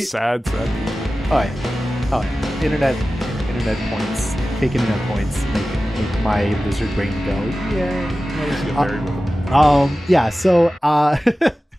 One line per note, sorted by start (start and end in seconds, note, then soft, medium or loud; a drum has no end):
0.46 0.65 F#1 medium
0.46 0.65 F#2 medium
0.46 0.64 C#3 medium
0.46 0.65 F#3 loud
0.46 kick loud
0.46 open hi-hat medium
0.65 1.02 A1 medium
0.65 1.04 A2 medium
0.65 1.04 E3 loud
0.65 1.04 A3 medium
0.65 kick medium
0.86 snare loud
0.86 open hi-hat medium
0.97 snare soft
1.03 1.23 F#1 medium
1.03 1.23 F#2 medium
1.03 1.23 C#3 medium
1.03 1.23 F#3 medium
1.03 kick loud
1.23 1.42 A1 medium
1.23 1.42 A2 medium
1.23 1.43 E3 loud
1.23 1.43 A3 loud
1.23 kick loud
1.23 open hi-hat medium
1.43 1.61 F#1 medium
1.43 1.59 F#2 medium
1.43 1.59 C#3 medium
1.55 snare soft
1.62 1.99 B1 medium
1.62 2.01 B2 medium
1.62 2.02 F#3 medium
1.62 2.02 B3 loud
1.62 snare loud
1.62 open hi-hat medium
2.03 2.21 F#1 medium
2.03 2.18 F#2 medium
2.03 2.19 C#3 medium
2.03 kick medium
2.03 open hi-hat medium
2.21 2.40 C#2 loud
2.21 2.41 C#3 medium
2.21 2.41 G#3 loud
2.21 2.41 C#4 loud
2.21 kick loud
2.40 2.59 F#1 medium
2.40 2.61 F#2 medium
2.40 2.61 C#3 loud
2.40 2.62 F#3 loud
2.40 snare loud
2.40 open hi-hat medium
2.61 2.98 A1 medium
2.61 3.00 A2 medium
2.61 3.00 E3 medium
2.61 3.00 A3 loud
2.61 kick loud
2.82 open hi-hat medium
3.00 3.18 E1 medium
3.00 3.19 E2 medium
3.00 3.20 B2 medium
3.00 3.20 E3 medium
3.00 kick loud
3.19 3.37 F#1 medium
3.19 3.35 F#2 medium
3.19 3.36 C#3 medium
3.19 snare loud
3.19 open hi-hat medium
3.38 3.58 F#1 medium
3.38 3.58 F#2 medium
3.38 3.58 C#3 medium
3.38 3.59 F#3 loud
3.38 kick loud
3.59 3.78 F#1 medium
3.59 3.78 F#2 loud
3.59 3.78 C#3 medium
3.59 3.79 F#3 loud
3.59 kick loud
3.59 crash loud
3.78 4.16 A1 medium
3.78 4.17 A2 medium
3.78 4.18 E3 loud
3.78 4.18 A3 loud
3.99 snare loud
3.99 open hi-hat medium
4.17 4.36 F#1 medium
4.17 4.36 F#2 medium
4.17 4.36 C#3 medium
4.17 4.37 F#3 loud
4.17 kick loud
4.37 4.56 A1 medium
4.37 4.56 A2 medium
4.37 4.57 E3 medium
4.37 4.57 A3 loud
4.37 kick loud
4.37 open hi-hat medium
4.56 4.76 F#1 medium
4.56 4.72 F#2 medium
4.56 4.76 C#3 medium
4.76 5.13 B1 medium
4.76 5.15 B2 medium
4.76 5.15 F#3 medium
4.76 5.15 B3 medium
4.76 snare loud
4.76 open hi-hat medium
5.15 5.34 F#1 medium
5.15 5.31 F#2 medium
5.15 5.32 C#3 medium
5.15 kick medium
5.15 open hi-hat medium
5.35 5.54 C#2 medium
5.35 5.54 C#3 medium
5.35 5.54 G#3 loud
5.35 5.55 C#4 loud
5.35 kick loud
5.54 5.74 F#1 medium
5.54 5.74 F#2 medium
5.54 5.74 C#3 medium
5.54 5.74 F#3 loud
5.54 snare loud
5.54 open hi-hat medium
5.66 snare soft
5.74 5.93 A1 medium
5.74 5.94 A2 medium
5.74 5.94 E3 medium
5.74 5.94 A3 medium
5.74 kick loud
5.94 6.13 E1 medium
5.94 6.13 E2 medium
5.94 6.12 B2 loud
5.94 6.11 E3 loud
5.94 snare medium
6.12 6.50 A1 medium
6.12 6.52 A2 medium
6.12 6.52 E3 medium
6.12 6.52 A3 loud
6.12 kick loud
6.33 mid tom medium
6.52 6.71 F#1 medium
6.52 6.70 F#2 medium
6.52 6.72 C#3 medium
6.52 6.72 F#3 medium
6.52 floor tom medium
6.71 9.54 F#1 medium
6.71 9.61 F#2 loud
6.71 9.63 C#3 loud
6.71 kick loud
6.71 crash medium
6.76 9.65 F#3 loud
6.91 kick medium
6.91 crash soft
7.12 crash soft
7.31 kick medium
7.31 crash soft
7.52 crash soft
7.71 kick medium
7.71 crash soft
7.91 crash soft
8.10 kick medium
8.10 crash soft
8.30 crash medium
8.51 snare medium
8.69 high tom medium
8.89 high tom loud
9.07 mid tom medium
9.27 mid tom medium
9.47 floor tom medium
9.61 9.79 F#1 medium
9.61 9.79 F#2 medium
9.61 9.81 C#3 medium
9.61 kick loud
9.61 snare loud
9.61 crash loud
9.65 9.81 F#3 loud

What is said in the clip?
sad, sad people. Oh yeah, oh yeah. Internet internet points, fake internet points make make my lizard brain go yay. Well, at least you get buried with them. Um, yeah, so, uh,